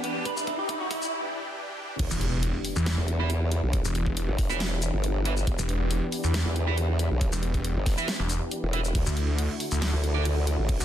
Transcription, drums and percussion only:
0.04 closed hi-hat
0.25 kick, closed hi-hat
0.37 shaker
0.47 kick, closed hi-hat
0.69 kick, closed hi-hat
0.91 kick, open hi-hat
1.02 shaker
1.99 kick, closed hi-hat, crash
2.11 shaker
2.21 closed hi-hat
2.43 closed hi-hat
2.65 open hi-hat
2.76 shaker
2.86 snare, closed hi-hat
3.08 closed hi-hat
3.30 closed hi-hat
3.52 closed hi-hat
3.73 kick, closed hi-hat
3.85 shaker
3.95 closed hi-hat
4.06 kick
4.17 closed hi-hat
4.38 kick, open hi-hat
4.50 shaker
4.60 snare, closed hi-hat
4.82 closed hi-hat, shaker
5.04 closed hi-hat
5.25 closed hi-hat
5.37 shaker
5.47 kick, closed hi-hat
5.59 shaker
5.69 closed hi-hat
5.91 closed hi-hat
6.12 open hi-hat
6.24 shaker
6.34 snare, closed hi-hat
6.56 closed hi-hat
6.78 closed hi-hat
6.99 closed hi-hat
7.21 kick, closed hi-hat
7.32 shaker
7.43 closed hi-hat
7.54 kick, closed hi-hat
7.64 closed hi-hat
7.86 kick, snare, open hi-hat
7.98 shaker
8.08 snare, closed hi-hat
8.30 closed hi-hat, shaker
8.51 closed hi-hat
8.73 closed hi-hat
8.85 shaker
8.95 kick, closed hi-hat, crash
9.06 shaker
9.17 closed hi-hat
9.38 closed hi-hat, crash
9.60 open hi-hat
9.72 shaker
9.82 snare, closed hi-hat, crash
10.04 closed hi-hat
10.25 closed hi-hat, crash
10.47 closed hi-hat
10.69 kick, closed hi-hat, crash
10.80 shaker

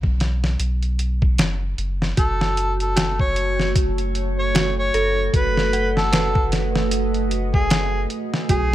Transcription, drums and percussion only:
0.03 kick
0.20 snare, closed hi-hat
0.44 snare
0.60 closed hi-hat
0.83 closed hi-hat
0.99 closed hi-hat
1.22 kick
1.38 snare, closed hi-hat
1.78 closed hi-hat
2.02 snare
2.17 kick, closed hi-hat
2.41 snare
2.57 closed hi-hat
2.80 closed hi-hat
2.97 snare, closed hi-hat
3.19 kick
3.36 closed hi-hat
3.60 snare
3.76 kick, closed hi-hat
3.98 closed hi-hat
4.15 closed hi-hat
4.55 snare, closed hi-hat
4.94 closed hi-hat
5.34 kick, closed hi-hat
5.57 snare
5.73 closed hi-hat
5.97 snare
6.13 snare, closed hi-hat
6.35 kick
6.52 snare, closed hi-hat
6.76 snare
6.91 closed hi-hat
7.14 closed hi-hat
7.31 closed hi-hat
7.54 kick
7.70 snare, closed hi-hat
8.10 closed hi-hat
8.34 snare
8.49 kick, closed hi-hat

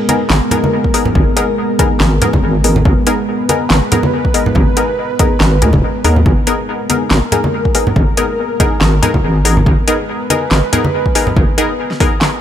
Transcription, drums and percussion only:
0.09 closed hi-hat, high conga
0.30 snare, clap
0.51 closed hi-hat, low conga
0.64 high conga
0.84 kick
0.94 open hi-hat
1.05 low conga
1.15 kick, high conga
1.37 closed hi-hat
1.79 kick, closed hi-hat, high conga
2.00 snare, clap
2.22 closed hi-hat, low conga
2.33 kick, high conga
2.64 open hi-hat
2.76 low conga
2.85 kick, high conga
3.07 closed hi-hat
3.49 closed hi-hat, high conga
3.70 snare, clap
3.92 closed hi-hat, low conga
4.03 high conga
4.25 kick
4.34 open hi-hat
4.46 low conga
4.55 kick, high conga
4.77 closed hi-hat
5.19 kick, closed hi-hat, high conga
5.41 snare, clap
5.62 closed hi-hat, low conga
5.73 kick, high conga
6.04 open hi-hat
6.16 low conga
6.26 kick, high conga
6.47 closed hi-hat
6.90 closed hi-hat, high conga
7.11 snare, clap
7.32 closed hi-hat, low conga
7.44 high conga
7.65 kick
7.75 open hi-hat
7.87 low conga
7.96 kick, high conga
8.17 closed hi-hat
8.60 kick, closed hi-hat, high conga
8.81 snare, clap
9.03 closed hi-hat, low conga
9.14 kick, high conga
9.45 open hi-hat
9.57 low conga
9.66 kick, high conga
9.88 closed hi-hat
10.30 closed hi-hat, high conga
10.51 snare, clap
10.73 closed hi-hat, low conga
10.85 high conga
11.06 kick
11.15 open hi-hat
11.27 low conga
11.36 kick, high conga
11.58 closed hi-hat
11.91 snare
12.00 kick, open hi-hat, high conga
12.22 snare, clap

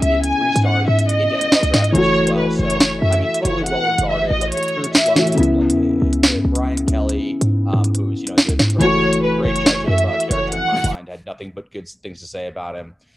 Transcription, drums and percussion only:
0.02 closed hi-hat
0.24 closed hi-hat
0.56 closed hi-hat
0.99 closed hi-hat
1.09 closed hi-hat
1.41 closed hi-hat
1.52 snare
1.63 closed hi-hat
1.74 snare, closed hi-hat
1.84 closed hi-hat
1.95 closed hi-hat
2.27 closed hi-hat
2.70 closed hi-hat
2.80 snare, closed hi-hat
3.12 closed hi-hat
3.34 closed hi-hat
3.45 closed hi-hat
3.66 closed hi-hat
3.98 closed hi-hat
4.41 closed hi-hat
4.52 closed hi-hat
4.57 closed hi-hat
4.63 closed hi-hat
4.68 closed hi-hat
4.84 closed hi-hat
4.95 snare
5.06 closed hi-hat
5.16 snare, closed hi-hat
5.27 closed hi-hat
5.32 closed hi-hat
5.38 closed hi-hat
5.43 closed hi-hat
5.70 closed hi-hat
6.13 closed hi-hat
6.23 snare, closed hi-hat
6.55 closed hi-hat
6.77 closed hi-hat
6.88 closed hi-hat
7.09 closed hi-hat
7.41 closed hi-hat
7.84 closed hi-hat
7.95 closed hi-hat
8.27 closed hi-hat
8.38 snare
8.49 closed hi-hat
8.59 snare, closed hi-hat
8.70 closed hi-hat
8.81 closed hi-hat
9.13 closed hi-hat
9.56 closed hi-hat
9.66 snare, closed hi-hat
9.98 closed hi-hat
10.20 closed hi-hat
10.31 closed hi-hat
10.52 closed hi-hat
10.84 closed hi-hat

